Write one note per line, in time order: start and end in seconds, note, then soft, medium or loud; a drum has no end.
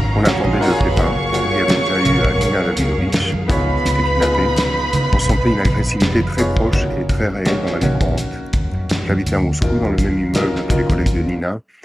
0.00 0.17 G#1 medium
0.00 0.95 D#3 medium
0.00 0.95 F#3 medium
0.00 0.60 A#3 medium
0.00 0.96 C#4 medium
0.00 0.61 D#4 medium
0.00 0.61 F4 medium
0.00 0.62 F#4 medium
0.00 0.24 A#4 medium
0.00 0.63 C#5 medium
0.00 6.70 F5 medium
0.00 0.24 A#5 loud
0.25 0.60 C#4 medium
0.25 0.60 F#4 medium
0.25 muted fingered electric bass stroke soft
0.25 snare loud
0.25 closed hi-hat medium
0.25 high conga medium
0.34 0.45 C#4 medium
0.34 0.44 C#5 medium
0.44 0.57 A#1 medium
0.44 0.53 D#4 medium
0.44 0.53 D#5 medium
0.44 high conga medium
0.51 0.61 F4 medium
0.51 0.61 F5 medium
0.59 0.91 A#3 medium
0.59 0.92 D#4 medium
0.59 0.92 F4 medium
0.59 0.81 F4 medium
0.59 0.71 F#4 medium
0.59 0.92 F#4 medium
0.59 0.80 A#4 medium
0.59 0.93 C#5 medium
0.59 0.70 F#5 medium
0.59 open hi-hat soft
0.69 0.80 G#4 medium
0.69 0.80 G#5 medium
0.80 0.94 F1 medium
0.80 1.16 G#4 medium
0.80 0.89 A#4 medium
0.80 1.15 C#5 medium
0.80 0.89 A#5 medium
0.80 kick medium
0.88 0.97 B4 medium
0.88 0.97 B5 medium
0.96 1.40 F#1 loud
0.96 3.48 F#3 medium
0.96 1.27 A#3 medium
0.96 1.28 F4 medium
0.96 1.28 F#4 medium
0.96 3.47 G#4 medium
0.96 1.29 G#4 medium
0.96 3.47 A#4 medium
0.96 3.10 C#5 medium
0.96 1.29 C#5 medium
0.96 3.10 C#6 medium
0.96 kick loud
0.96 closed hi-hat medium
0.96 muted conga soft
1.32 2.54 A#3 medium
1.32 2.54 F4 medium
1.32 2.54 F#4 medium
1.32 2.55 G#4 medium
1.32 2.55 C#5 medium
1.32 closed hi-hat medium
1.32 muted conga soft
1.68 snare loud
1.68 closed hi-hat medium
1.68 high conga medium
2.05 2.48 A#1 medium
2.05 closed hi-hat medium
2.05 muted conga soft
2.05 low conga medium
2.25 kick medium
2.41 closed hi-hat medium
2.41 muted conga medium
2.77 2.93 C#2 medium
2.77 closed hi-hat medium
2.98 3.10 F#2 medium
3.12 snare loud
3.12 closed hi-hat medium
3.12 high conga medium
3.32 3.47 F#2 medium
3.32 high conga medium
3.48 3.77 C#2 medium
3.48 6.71 C#3 medium
3.48 4.10 B3 medium
3.48 6.70 B3 medium
3.48 4.10 D#4 medium
3.48 6.70 D#4 medium
3.48 4.11 F4 medium
3.48 4.11 G#4 medium
3.48 6.33 B4 medium
3.48 4.11 C#5 loud
3.48 6.33 B5 loud
3.48 kick loud
3.48 closed hi-hat medium
3.86 4.90 C#2 loud
3.86 closed hi-hat medium
3.86 muted conga soft
4.20 5.42 B3 medium
4.20 5.42 D#4 medium
4.20 5.43 F4 medium
4.20 5.43 G#4 medium
4.20 5.43 B4 medium
4.20 closed hi-hat medium
4.20 muted conga soft
4.57 snare loud
4.57 closed hi-hat medium
4.57 high conga medium
4.93 muted fingered electric bass stroke soft
4.93 closed hi-hat medium
4.93 low conga medium
5.13 5.53 B1 medium
5.13 kick medium
5.29 kick medium
5.29 closed hi-hat medium
5.29 muted conga soft
5.65 5.93 A#1 medium
5.65 kick medium
5.65 closed hi-hat medium
5.65 low conga medium
6.00 6.29 F1 medium
6.00 snare loud
6.00 closed hi-hat medium
6.00 high conga medium
6.20 high conga medium
6.37 6.52 F1 medium
6.37 6.68 B3 medium
6.37 6.68 D#4 medium
6.37 6.69 F4 medium
6.37 6.69 G#4 medium
6.37 6.69 C#5 medium
6.37 closed hi-hat medium
6.57 kick medium
6.73 7.16 F#1 medium
6.73 7.34 A#3 medium
6.73 7.34 C#4 medium
6.73 7.35 D#4 medium
6.73 7.35 F#4 medium
6.73 7.36 C#5 medium
6.73 kick loud
6.73 closed hi-hat medium
6.73 muted conga soft
7.09 kick medium
7.09 closed hi-hat medium
7.09 muted conga soft
7.45 7.76 A#3 medium
7.45 7.76 C#4 medium
7.45 7.77 D#4 medium
7.45 7.77 F#4 medium
7.45 7.77 C#5 medium
7.45 snare loud
7.45 closed hi-hat medium
7.45 high conga medium
7.66 snare soft
7.80 8.24 A#1 medium
7.80 9.02 A#3 medium
7.80 9.02 C#4 medium
7.80 9.03 D#4 medium
7.80 9.03 F#4 medium
7.80 9.04 C#5 medium
7.80 closed hi-hat medium
7.80 low conga medium
8.01 kick medium
8.01 closed hi-hat soft
8.18 closed hi-hat medium
8.18 muted conga soft
8.53 8.68 D#2 medium
8.53 kick medium
8.53 closed hi-hat medium
8.72 8.85 F#2 loud
8.89 snare loud
8.89 closed hi-hat medium
8.89 high conga medium
9.09 9.22 F#2 medium
9.09 high conga medium
9.25 9.53 D2 medium
9.25 closed hi-hat medium
9.61 10.66 D#2 loud
9.61 10.22 F#3 medium
9.61 10.23 C#4 medium
9.61 10.23 D#4 medium
9.61 10.23 F4 medium
9.61 10.24 A#4 medium
9.61 kick loud
9.61 closed hi-hat medium
9.61 muted conga soft
9.98 kick medium
9.98 closed hi-hat medium
9.98 muted conga soft
10.33 10.64 F#3 medium
10.33 10.65 C#4 medium
10.33 10.65 D#4 medium
10.33 10.65 F4 medium
10.33 10.66 A#4 medium
10.33 snare loud
10.33 closed hi-hat medium
10.33 high conga medium
10.55 snare soft
10.69 11.40 F#3 medium
10.69 11.40 C#4 medium
10.69 11.40 D#4 medium
10.69 11.40 F4 medium
10.69 11.40 A#4 medium
10.69 muted fingered electric bass stroke soft
10.69 kick medium
10.69 closed hi-hat medium
10.69 muted conga soft
10.69 low conga medium
10.89 11.29 D#2 medium
10.89 kick medium
10.89 closed hi-hat soft
11.06 kick medium
11.06 closed hi-hat medium
11.06 muted conga soft